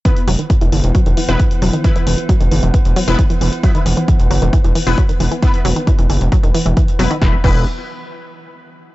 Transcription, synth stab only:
\new Staff \with { instrumentName = "Synth stab" } { \time 4/4 \key c \lydian \tempo 4 = 134 <b e' b'>8 r2 r16 <b e' b'>16 r4 | <b e' b'>8 r2 r16 <b e' b'>16 r4 | <b e' b'>8 r2 r16 <b e' b'>16 r4 | <b e' b'>8 r2. <b e' b'>16 r16 |
<b e' b'>16 r16 <b e' b'>8 r2. | }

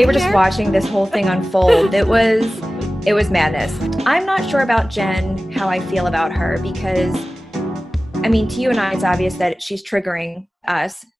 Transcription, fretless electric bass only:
\new Staff \with { instrumentName = "Fretless electric bass" } { \clef bass \time 4/4 \key fis \phrygian \tempo 4 = 76 fis,,8 fis,,16 fis,,16 r4. fis,,16 r8. fis,,16 r16 | fis,,8 fis,,16 fis,,16 r4. fis,,16 r8. fis,,16 r16 | e,,8 e,,16 e,,16 r4. e,,16 r8. e,,16 r16 | }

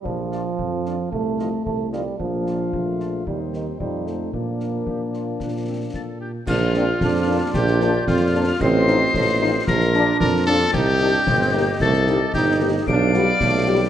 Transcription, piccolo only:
\new Staff \with { instrumentName = "Piccolo" } { \time 2/4 \key bes \major \tempo 4 = 112 r2 | r2 | r2 | r2 |
r2 | r4 a'''8 g'''8 | f'''2 | g'''4 f'''4 |
c''''2 | bes'''4 bes'''8 a'''8 | g'''2 | a'''4 g'''8 r8 |
d''''2 | }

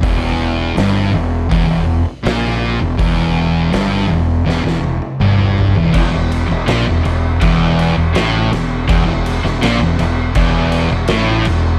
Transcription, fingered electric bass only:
\new Staff \with { instrumentName = "Fingered electric bass" } { \clef bass \time 4/4 \key e \minor \tempo 4 = 81 e,,4 g,,8 e,,8 e,,16 e,,8 r16 ais,,8. e,,16 | e,,4 g,,8 e,,8 e,,16 e,,8 r16 g,,8. e,,16 | e,,16 e,,8 e,,16 ais,,16 e,,16 e,,8 e,,8. e,,16 a,,8 e,,8 | e,,16 e,,8 e,,16 ais,,16 e,,16 e,,8 e,,8. e,,16 a,,8 e,,8 | }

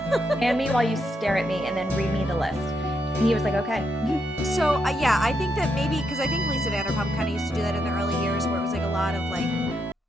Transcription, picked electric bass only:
\new Staff \with { instrumentName = "Picked electric bass" } { \clef bass \time 4/4 \key a \major \tempo 4 = 96 a,,4. r8 a,,4 cis,4 | d,2 d,4 d,4 | cis,2 cis,4 cis,8 e,8 | e,2 e,4 ais,,8 a,,8 | }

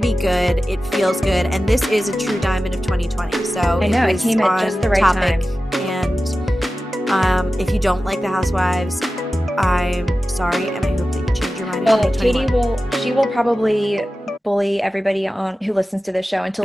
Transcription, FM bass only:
\new Staff \with { instrumentName = "FM bass" } { \clef bass \time 4/4 \key fis \minor \tempo 4 = 100 fis,,8. fis,,8. r8 d,8. b,,16 r4 | fis,,8. fis,,8. r8 e,4 r4 | fis,,8. fis,,8. r8 d,8. b,,16 r4 | fis,,8. fis,,8. r8 e,4 r8 e,16 r16 |
fis,,8. fis,,8. r8 d,8. b,,16 r4 | fis,,8. fis,,8. r2 r8 | }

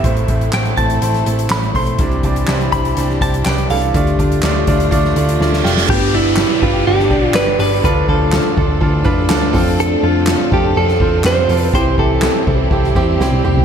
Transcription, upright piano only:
<<
  \new Staff \with { instrumentName = "Upright piano" } { \time 4/4 \key g \mixolydian \tempo 4 = 123 <a c' e' c''>8 <a c' e' c''>8 <a c' e' c''>8 <a c' e' c''>8 <a c' e' c''>8 <a c' e' c''>8 <a c' e' a'>8 <a c' e' c''>8 | <g d' e' c''>8 <g d' e' d''>8 <g d' e' c''>8 <g d' e' c''>8 <g d' e' c''>8 <g d' e' c''>8 <g d' e' b'>8 <g d' e' a'>8 | <a d' f' d''>8 <a d' f' d''>8 <a d' f' d''>8 <a d' f' d''>8 <a d' f' d''>8 <a d' f' d''>8 <a d' f' d''>8 <a d' f' g'>8 | <d' g' b'>8 <d' g' d''>8 <d' g' b'>8 <d' g' b'>8 <d' g' d''>8 <d' g' d''>8 <d' g' d''>8 <d' g' b'>8 |
<d' f' a'>8 <d' f' c''>8 <d' f' a'>8 <d' f' a'>8 <d' f' a'>8 <d' f' b'>8 <d' f' a'>8 <c' f' a'>8~ | <c' f' a'>8 <c' f' a'>8 <c' f' a'>8 <c' f' a'>8 <c' f' g'>8 <c' f' c''>8 <c' f' g'>8 <c' f' a'>8 | <c' e' g'>8 <c' e' g'>8 <c' e' a'>8 <c' e' a'>8 <c' e' g'>8 <c' e' g'>8 <c' e' g'>8 <c' e' g'>8 | }
  \new Staff \with { instrumentName = "Upright piano" } { \clef bass \time 4/4 \key g \mixolydian a,4. r2 r8 | c4. r2 r8 | d4. r2 r8 | g,4. r2 r8 |
d4. r2 r8 | r1 | c4. r2 r8 | }
>>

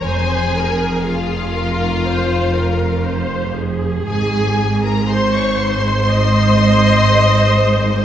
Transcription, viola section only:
\new Staff \with { instrumentName = "Viola section" } { \time 4/4 \key f \minor \tempo 4 = 60 c''8 bes'8 aes'8 bes'8 c''8 bes'8 c''8 aes'8~ | aes'4 c''4 ees''2 | }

